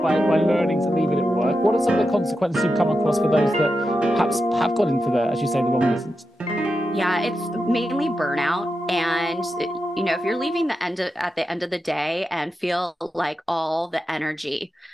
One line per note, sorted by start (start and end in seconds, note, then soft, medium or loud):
0.00 0.54 C4 medium
0.09 0.38 F3 medium
0.09 0.56 G3 medium
0.09 0.39 G#3 medium
0.09 0.56 G#3 medium
0.09 0.39 D#4 medium
0.09 0.60 D#4 loud
0.09 0.39 G4 medium
0.59 1.52 F#3 medium
0.59 1.41 A#3 medium
0.59 0.89 C#4 medium
0.92 1.07 F4 medium
1.08 1.41 F4 medium
1.42 2.35 A#3 medium
1.42 2.34 C4 medium
1.42 2.02 F4 medium
1.88 2.03 G#2 medium
1.88 2.03 F#3 medium
1.88 2.03 C4 medium
1.88 2.03 F4 medium
2.54 2.83 C#3 medium
2.54 2.83 G#3 soft
2.54 3.49 G#3 medium
2.54 2.84 A#3 medium
2.54 3.49 A#3 medium
2.54 2.89 D#4 medium
2.54 2.84 F4 medium
2.90 3.04 F4 medium
3.06 3.38 G4 medium
3.37 3.98 C#3 medium
3.37 3.98 G#3 medium
3.37 3.98 A#3 medium
3.37 3.99 F4 medium
3.37 3.53 G#4 medium
3.54 4.32 F4 medium
3.54 3.84 A#4 loud
3.87 4.33 A#3 medium
3.87 4.36 G4 medium
4.02 4.30 C#3 medium
4.02 4.31 G#3 medium
4.02 4.31 A#3 medium
4.02 4.31 F4 medium
4.33 5.93 A#3 medium
4.33 5.92 F4 medium
5.81 5.95 C3 medium
5.81 5.96 G3 medium
5.81 5.96 A#3 medium
5.81 5.96 F4 medium
6.40 10.60 F3 medium
6.47 10.69 G#3 medium
6.47 10.63 F4 medium
6.58 10.77 D#4 medium
6.65 10.85 G4 medium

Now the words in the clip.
By by learning to leave it at work. What are some of the consequences you've come across for those that perhaps have gone in for the, as you say, the wrong reasons? Yeah, it's mainly burnout. And, you know, if you're leaving the end of, at the end of the day and feel like all the energy